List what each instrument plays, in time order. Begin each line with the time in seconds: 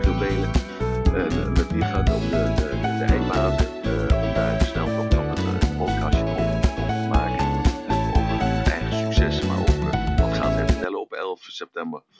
Already playing: reed electric piano G3 B3 C#4 G4, grand piano B4, tonewheel organ B4 E5 G5 C#6
0.04 fingered electric bass A1, string section G4 G5, kick, closed hi-hat
0.18 clean electric guitar G3 C#4 F#4 B4
0.29 fingered electric bass A1, clean electric guitar G3 C#4 F#4 B4, open hi-hat
0.43 muted clean electric guitar stroke, closed hi-hat
0.54 kick, snare, clap, closed hi-hat
0.68 clean electric guitar G3 C#4 F#4 B4
0.80 fingered electric bass B1, grand piano A4, muted clean electric guitar stroke, open hi-hat
0.94 muted clean electric guitar stroke, closed hi-hat
1.04 fingered electric bass E1, reed electric piano F#3 C#4 D4 G#4, grand piano G#4, tonewheel organ B4 G#5 D6, muted clean electric guitar stroke, kick, closed hi-hat
1.19 clean electric guitar G#3 D4 F#4 D5
1.30 fingered electric bass E1, clean electric guitar G#3 D4 F#4 C#5, clap, open hi-hat
1.45 fingered electric bass B1, muted clean electric guitar stroke, closed hi-hat
1.56 kick, snare, clap
1.70 fingered electric bass E2, muted clean electric guitar stroke, high tom
1.81 clean electric guitar G#3 D4 F#4 C#5, grand piano F#5, mid tom
1.95 fingered electric bass G#1, muted clean electric guitar stroke, floor tom
2.05 fingered electric bass A1, reed electric piano A3 C4 E4 G#4 B4, string section E4 C#5 G#5, grand piano E5, muted clean electric guitar stroke, kick, crash
2.12 reed electric piano C#4
2.21 clean electric guitar B3 E4 G#4 C#5
2.32 fingered electric bass A1, clean electric guitar B3 E4 G#4 C#5, grand piano E5, open hi-hat
2.47 muted clean electric guitar stroke, closed hi-hat
2.56 muted clean electric guitar stroke, kick, snare, clap, closed hi-hat
2.72 fingered electric bass A1, clean electric guitar B3 E4 G#4 C#5
2.83 fingered electric bass A2, grand piano F#5, muted clean electric guitar stroke, open hi-hat
2.97 muted clean electric guitar stroke, closed hi-hat
3.08 fingered electric bass B1, reed electric piano B3 D4 E4 A4 B4, string section F#4 E5 A5, muted clean electric guitar stroke, kick, closed hi-hat
3.16 reed electric piano C#5
3.22 clean electric guitar D4 E4 A4 D5
3.33 fingered electric bass C#2, clean electric guitar D4 E4 A4 C#5, grand piano E5, clap, open hi-hat
3.47 muted clean electric guitar stroke, closed hi-hat
3.59 kick, snare, clap, closed hi-hat
3.72 muted clean electric guitar stroke
3.83 fingered electric bass A1, clean electric guitar A3 E4 G4 C#5, reed electric piano A3 C#4 E4 G4 C#5, string section E4 C#5 G5, open hi-hat
3.98 muted clean electric guitar stroke, closed hi-hat
4.09 fingered electric bass A1, grand piano E5, muted clean electric guitar stroke, kick, closed hi-hat
4.23 clean electric guitar A3 E4 G4 C#5
4.34 fingered electric bass A1, clean electric guitar A3 E4 G4 C#5, grand piano E5, open hi-hat
4.49 muted clean electric guitar stroke, closed hi-hat
4.60 kick, snare, clap, closed hi-hat
4.74 fingered electric bass A1, clean electric guitar A3 E4 G4 C#5
4.86 fingered electric bass A2, grand piano D5, muted clean electric guitar stroke, open hi-hat
5.00 muted clean electric guitar stroke, closed hi-hat
5.10 fingered electric bass D2, reed electric piano A3 D4 E4 F#4 B4, string section B3 A4 F#5, kick, closed hi-hat
5.26 muted clean electric guitar stroke
5.36 fingered electric bass F#2, clean electric guitar A3 E4 F#4 B4, clap, open hi-hat
5.51 muted clean electric guitar stroke, closed hi-hat
5.62 fingered electric bass D2, kick, snare, clap, closed hi-hat
5.77 muted clean electric guitar stroke
5.87 fingered electric bass G#1, clean electric guitar A3 E4 F#4 B4, grand piano F#5, snare, open hi-hat
6.01 muted clean electric guitar stroke, closed hi-hat
6.11 fingered electric bass A1, reed electric piano A3 C#4 E4 G#4 B4, string section E4 C#5 G#5, grand piano E5, kick, closed hi-hat
6.27 clean electric guitar B3 E4 G#4 C#5
6.38 fingered electric bass A1, clean electric guitar B3 E4 G#4 C#5, grand piano E5, open hi-hat
6.52 muted clean electric guitar stroke, closed hi-hat
6.62 kick, snare, clap, closed hi-hat
6.77 fingered electric bass A1, clean electric guitar B3 E4 G#4 C#5
6.88 fingered electric bass A2, grand piano F#5, muted clean electric guitar stroke, open hi-hat
7.02 muted clean electric guitar stroke, closed hi-hat
7.13 fingered electric bass B1, reed electric piano B3 D4 E4 A4 C#5, string section D4 C#5 F#5, grand piano G#5, kick, closed hi-hat
7.28 clean electric guitar D4 E4 A4 D5
7.39 fingered electric bass C#2, clean electric guitar D4 E4 A4 C#5, grand piano A5, clap, open hi-hat
7.54 muted clean electric guitar stroke, closed hi-hat
7.65 kick, snare, clap, closed hi-hat
7.79 muted clean electric guitar stroke
7.88 fingered electric bass A1, reed electric piano A3 C#4 E4 G4 C#5, clean electric guitar A3 E4 G4 C#5, string section E4 C#5 A5, grand piano A5, snare, open hi-hat
8.04 muted clean electric guitar stroke, closed hi-hat
8.15 fingered electric bass A1, grand piano G5, kick, closed hi-hat
8.29 clean electric guitar A3 E4 G4 C#5
8.40 fingered electric bass A1, clean electric guitar A3 E4 G4 C#5, grand piano F#5, open hi-hat
8.55 muted clean electric guitar stroke, closed hi-hat
8.65 kick, snare, clap, closed hi-hat
8.80 fingered electric bass A1, clean electric guitar A3 E4 G4 C#5
8.91 fingered electric bass A2, grand piano E5, muted clean electric guitar stroke, open hi-hat
9.06 muted clean electric guitar stroke, closed hi-hat
9.15 fingered electric bass D2, reed electric piano A3 D4 E4 F#4 B4, string section F#4 E5 A5, muted clean electric guitar stroke, kick, closed hi-hat
9.31 clean electric guitar A3 E4 F#4 C#5
9.42 fingered electric bass F#2, clean electric guitar A3 E4 F#4 B4, clap, open hi-hat
9.56 muted clean electric guitar stroke, closed hi-hat
9.68 fingered electric bass D2, kick, snare, clap
9.82 muted clean electric guitar stroke, high tom
9.93 fingered electric bass G#1, clean electric guitar A3 E4 F#4 B4, grand piano F#5, mid tom
10.07 muted clean electric guitar stroke, floor tom
10.17 fingered electric bass A1, reed electric piano A3 C#4 E4 G#4 A4, tonewheel organ A3 C#4 G#4, string section E4 C#5 G#5, grand piano E5, muted clean electric guitar stroke, kick, crash
10.26 reed electric piano B4
10.33 clean electric guitar B3 E4 G#4 C#5
10.43 fingered electric bass A1, clean electric guitar B3 E4 G#4 C#5, grand piano E5, open hi-hat
10.58 muted clean electric guitar stroke, closed hi-hat
10.68 kick, snare, clap, closed hi-hat